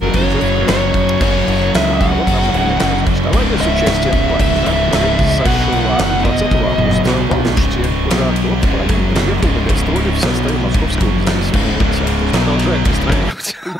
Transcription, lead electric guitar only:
0.00 0.17 A#4 medium
0.16 0.68 C#5 loud
0.69 1.21 C#5 medium
1.22 1.71 C#5 loud
1.75 1.99 E5 loud
2.01 3.03 F#5 medium
3.61 4.40 E5 loud
4.41 4.65 E5 loud
4.67 5.49 E5 loud
5.46 6.28 F#5 loud
6.24 7.00 D#5 medium

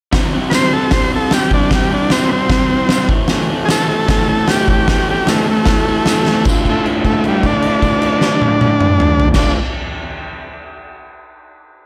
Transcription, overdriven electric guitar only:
0.12 0.33 C3 medium
0.12 0.34 G3 medium
0.12 0.34 C4 loud
0.33 0.53 C3 medium
0.33 0.53 G3 medium
0.33 0.54 C4 loud
0.53 0.71 C3 medium
0.53 0.72 G3 medium
0.53 0.74 C4 loud
0.73 0.91 C3 medium
0.73 0.91 G3 medium
0.73 0.92 C4 medium
0.92 1.11 C3 medium
0.92 1.12 G3 loud
0.92 1.13 C4 loud
1.12 1.30 C3 medium
1.12 1.32 G3 medium
1.12 1.32 C4 medium
1.32 1.51 C3 loud
1.32 1.52 G3 loud
1.32 1.53 C4 loud
1.52 1.70 C3 medium
1.52 1.71 G3 medium
1.52 1.73 C4 medium
1.71 1.89 C3 medium
1.71 1.90 G3 loud
1.71 1.90 C4 loud
1.90 2.09 C3 medium
1.90 2.09 G3 medium
1.90 2.10 C4 loud
2.10 2.28 C3 medium
2.10 2.29 G3 loud
2.10 2.30 C4 loud
2.29 2.47 C3 medium
2.29 2.48 G3 loud
2.29 2.49 C4 medium
2.49 2.69 C3 loud
2.49 2.70 G3 medium
2.49 2.71 C4 loud
2.70 2.88 C3 medium
2.70 2.88 G3 medium
2.70 2.89 C4 medium
2.89 3.08 C3 loud
2.89 3.08 G3 loud
2.89 3.09 C4 loud
3.10 3.28 A2 loud
3.10 3.29 E3 loud
3.10 3.30 A3 loud
3.29 3.48 A2 medium
3.29 3.49 E3 loud
3.29 3.49 A3 loud
3.49 3.68 A2 medium
3.49 3.68 E3 medium
3.49 3.70 A3 loud
3.68 3.87 A2 medium
3.68 3.88 E3 loud
3.68 3.89 A3 medium
3.87 4.06 A2 medium
3.87 4.08 E3 medium
3.87 4.09 A3 loud
4.08 4.25 A2 loud
4.08 4.26 E3 loud
4.08 4.28 A3 loud
4.26 4.46 A2 medium
4.26 4.47 E3 medium
4.26 4.49 A3 loud
4.47 4.66 A2 loud
4.47 4.67 E3 medium
4.47 4.69 A3 loud
4.67 4.86 A2 medium
4.67 4.86 E3 loud
4.67 4.87 A3 loud
4.87 5.06 A2 medium
4.87 5.07 E3 loud
4.87 5.08 A3 loud
5.07 5.25 A2 medium
5.07 5.25 E3 medium
5.07 5.26 A3 loud
5.26 5.44 A2 medium
5.26 5.46 E3 loud
5.26 5.46 A3 loud
5.46 5.65 A2 medium
5.46 5.66 E3 medium
5.46 5.66 A3 medium
5.66 5.84 A2 loud
5.66 5.86 E3 medium
5.66 5.87 A3 loud
5.86 6.04 A2 medium
5.86 6.05 E3 medium
5.86 6.07 A3 loud
6.05 6.25 A2 loud
6.05 6.25 E3 loud
6.05 6.26 A3 loud
6.26 6.45 A2 medium
6.26 6.45 E3 medium
6.26 6.46 A3 medium
6.45 9.34 D2 loud
6.45 9.36 A2 medium
6.45 9.36 D3 loud
6.45 9.37 A3 loud
6.50 9.37 F4 loud
9.34 9.53 D2 loud
9.34 9.54 A2 loud
9.34 9.54 D3 loud
9.34 9.55 A3 loud
9.34 9.55 F4 loud

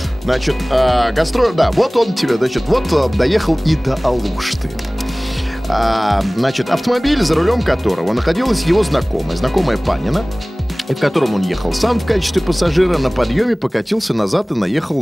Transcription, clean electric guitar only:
0.50 0.86 C4 medium
0.50 0.86 F#4 medium
0.50 0.86 G#4 medium
0.50 0.86 B4 medium
0.88 1.08 C4 medium
0.88 1.08 F#4 medium
0.88 1.08 G#4 medium
0.88 1.08 B4 loud
2.18 2.32 C4 medium
2.18 2.32 F#4 medium
2.18 2.32 G#4 medium
2.18 2.32 B4 loud
2.74 3.00 C4 medium
2.74 3.00 F#4 medium
2.74 3.00 G#4 medium
2.74 3.00 B4 loud
3.13 3.32 C4 medium
3.13 3.32 F#4 medium
3.13 3.32 G#4 medium
3.13 3.32 B4 medium
3.69 4.95 C4 medium
3.69 4.95 F#4 medium
3.69 4.95 G#4 medium
3.69 4.95 B4 medium
4.99 5.35 C4 medium
4.99 5.35 F#4 medium
4.99 5.35 G#4 medium
4.99 5.35 B4 medium
5.37 5.57 C4 medium
5.37 5.57 F#4 medium
5.37 5.57 G#4 medium
5.37 5.57 B4 loud
6.67 6.80 C4 medium
6.67 6.80 F#4 medium
6.67 6.80 G#4 medium
6.67 6.80 B4 loud
7.23 7.49 C4 medium
7.23 7.49 F#4 medium
7.23 7.49 G#4 medium
7.23 7.49 B4 loud
7.62 7.81 C4 medium
7.62 7.81 F#4 medium
7.62 7.81 G#4 medium
7.62 7.81 B4 medium
8.35 8.59 C4 medium
8.35 8.59 F#4 medium
8.35 8.59 G#4 medium
8.35 8.59 B4 loud
8.63 8.71 C4 medium
8.63 8.71 F#4 medium
8.63 8.71 G#4 medium
8.63 8.71 B4 medium
8.73 8.93 C4 medium
8.73 8.93 F#4 medium
8.73 8.93 G#4 medium
8.73 8.93 B4 medium
9.47 9.83 C4 medium
9.47 9.83 F#4 medium
9.47 9.83 G#4 medium
9.47 9.83 B4 medium
9.86 10.05 C4 medium
9.86 10.05 F#4 medium
9.86 10.05 G#4 medium
9.86 10.05 B4 loud
11.15 11.29 C4 medium
11.15 11.29 F#4 medium
11.15 11.29 G#4 medium
11.15 11.29 B4 loud
11.71 11.97 C4 medium
11.71 11.97 F#4 medium
11.71 11.97 G#4 medium
11.71 11.97 B4 loud
12.09 12.29 C4 medium
12.09 12.29 F#4 medium
12.09 12.29 G#4 medium
12.09 12.29 B4 loud
12.66 13.46 C4 medium
12.66 13.46 F#4 medium
12.66 13.46 G#4 medium
12.66 13.46 B4 medium

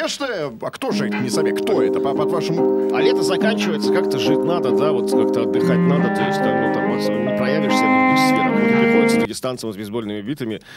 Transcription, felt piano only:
0.91 1.32 G#2 soft
1.33 1.71 D#4 soft
1.33 1.71 G4 soft
1.74 2.12 C4 soft
1.74 2.13 D#4 soft
1.74 2.13 G4 soft
2.15 2.54 D#4 soft
2.15 2.54 G4 soft
2.57 2.95 C4 soft
2.57 2.95 D#4 soft
2.57 2.96 G4 soft
2.99 3.37 D#4 soft
2.99 3.37 G4 soft
3.41 3.81 G#2 soft
3.83 4.22 D#4 soft
3.83 4.22 G4 soft
4.25 4.64 C4 soft
4.25 4.65 D#4 soft
4.25 4.65 G4 soft
4.68 5.08 D#4 soft
4.68 5.08 G4 soft
5.12 5.52 C4 soft
5.12 5.52 D#4 soft
5.12 5.52 G4 soft
5.54 5.94 D#4 soft
5.54 5.95 G4 soft
5.98 8.47 G#2 soft
6.20 6.54 D#3 soft
6.41 6.75 C4 soft
6.62 6.96 D#4 soft
6.83 7.17 G#4 soft
7.05 7.39 C5 soft
7.27 7.60 D#5 soft
7.47 7.81 C5 soft
7.68 8.01 D#4 soft
7.88 8.22 C4 soft
8.10 8.43 D#3 soft
8.31 8.65 C4 soft
8.52 9.25 G#2 soft
8.73 9.06 D#3 soft
8.93 9.25 C4 soft
9.13 9.25 D#4 soft

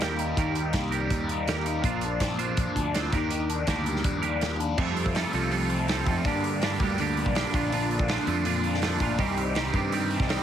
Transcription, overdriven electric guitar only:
0.00 0.74 G3 medium
0.00 0.75 A#3 medium
0.00 0.18 D#4 medium
0.19 0.54 D#4 medium
0.38 1.30 D#3 medium
0.55 1.09 D#4 medium
0.75 1.49 A#3 medium
0.93 1.28 G3 medium
1.11 1.65 D#4 medium
1.29 1.84 G3 medium
1.49 2.21 A#3 medium
1.66 1.85 D#4 medium
1.84 2.76 A#2 medium
2.04 2.56 D4 medium
2.22 2.93 C4 medium
2.39 2.74 F3 medium
2.58 3.13 D4 medium
2.75 3.13 F3 medium
2.95 3.13 C4 medium
3.13 3.30 D#3 medium
3.31 4.23 D#3 medium
3.49 4.03 D4 medium
3.68 4.40 A#3 medium
3.86 4.23 G3 medium
4.04 4.58 D4 medium
4.24 4.77 G3 medium
4.41 4.78 A#3 medium
4.59 4.78 D4 medium
4.77 5.13 F2 loud
4.77 5.13 C3 loud
4.77 5.14 F3 loud
4.77 5.14 A3 medium
4.77 5.14 C4 loud
5.14 5.31 F2 medium
5.14 5.32 C3 medium
5.14 5.32 F3 medium
5.14 5.32 A3 loud
5.14 5.33 C4 medium
5.33 5.49 F2 medium
5.33 5.49 C3 loud
5.33 5.50 F3 medium
5.33 5.50 A3 loud
5.33 5.51 C4 medium
5.50 5.86 F2 loud
5.50 5.87 C3 medium
5.50 5.88 F3 loud
5.50 5.88 A3 loud
5.50 5.88 C4 loud
5.87 6.05 F2 medium
5.87 6.06 C3 medium
5.87 6.06 F3 medium
5.87 6.06 A3 medium
5.87 6.06 C4 loud
6.06 6.24 F2 medium
6.06 6.24 C3 medium
6.06 6.24 F3 medium
6.06 6.24 A3 loud
6.06 6.24 C4 loud
6.25 6.60 G2 medium
6.25 6.61 D3 medium
6.25 6.61 G3 loud
6.25 6.62 A#3 loud
6.25 6.63 D4 loud
6.61 6.79 G2 medium
6.61 6.79 D3 medium
6.61 6.79 G3 medium
6.61 6.80 A#3 loud
6.61 6.81 D4 loud
6.80 6.97 G2 medium
6.80 6.97 D3 loud
6.80 6.98 G3 loud
6.80 6.98 A#3 loud
6.80 6.99 D4 loud
6.98 7.34 G2 loud
6.98 7.34 D3 loud
6.98 7.35 G3 loud
6.98 7.35 A#3 loud
6.98 7.35 D4 loud
7.35 7.53 G2 medium
7.35 7.53 D3 medium
7.35 7.53 G3 medium
7.35 7.53 A#3 loud
7.35 7.53 D4 loud
7.53 7.71 A#2 loud
7.53 7.72 D3 loud
7.53 7.71 F3 loud
7.53 7.72 A#3 loud
7.53 7.72 D4 loud
7.72 8.08 A#2 loud
7.72 8.08 D3 loud
7.72 8.08 F3 loud
7.72 8.09 A#3 loud
7.72 8.09 D4 medium
8.09 8.25 A#2 medium
8.09 8.25 D3 medium
8.09 8.26 F3 loud
8.09 8.26 A#3 loud
8.09 8.26 D4 loud
8.26 8.43 A#2 loud
8.26 8.44 D3 medium
8.26 8.44 F3 loud
8.26 8.44 A#3 loud
8.26 8.45 D4 loud
8.44 8.80 A#2 loud
8.44 8.81 D3 loud
8.44 8.81 F3 loud
8.44 8.82 A#3 loud
8.44 8.82 D4 loud
8.81 9.00 A#2 loud
8.81 9.01 D3 loud
8.81 9.02 F3 loud
8.81 9.01 A#3 loud
8.81 9.02 D4 loud
9.01 9.18 A#2 medium
9.01 9.18 D3 medium
9.01 9.19 F3 loud
9.01 9.19 A#3 loud
9.01 9.19 D4 loud
9.19 9.55 C3 medium
9.19 9.56 G3 medium
9.19 9.56 C4 loud
9.19 9.56 D#4 loud
9.56 9.73 C3 medium
9.56 9.74 G3 medium
9.56 9.75 C4 medium
9.56 9.75 D#4 loud
9.74 9.92 C3 medium
9.74 9.93 G3 medium
9.74 9.93 C4 loud
9.74 9.93 D#4 loud
9.93 10.29 C3 loud
9.93 10.30 G3 loud
9.93 10.30 C4 loud
9.93 10.30 D#4 loud
10.30 10.43 C3 medium
10.30 10.43 G3 loud
10.30 10.43 C4 medium
10.30 10.43 D#4 loud

